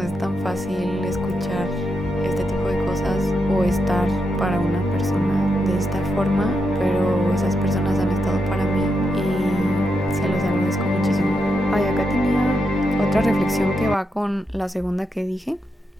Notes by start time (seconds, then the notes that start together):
Already playing: G1 G2 G3 A#3 D4 A#4
8.16 C5
9.62 G4